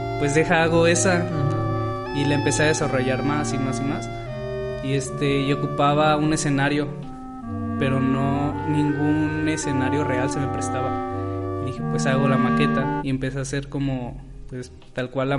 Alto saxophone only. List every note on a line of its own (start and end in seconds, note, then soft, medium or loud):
0.00 0.23 G4 medium
0.25 0.58 G4 soft
0.59 0.93 F#4 medium
0.93 1.28 F#4 medium
1.29 1.67 F#4 medium
1.68 2.04 F#4 medium
2.04 2.41 F#4 medium
2.41 2.77 F#4 soft
2.77 4.08 G4 medium
4.25 5.04 G4 medium
5.03 7.05 F#4 soft
7.77 8.50 G4 medium
8.51 9.24 G4 medium
9.25 9.61 G4 soft
9.61 9.97 F#4 medium
9.98 10.68 F#4 medium
10.69 11.39 F#4 medium
11.41 11.76 F#4 medium
12.13 12.81 G4 medium
12.82 13.04 G4 medium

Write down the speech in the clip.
pues deja, hago esa y la empecé a desarrollar más y más y más. Y este y ocupaba un escenario pero no ningún escenario real se me prestaba y dije pues hago la maqueta y empecé a hacer como pues tal cual la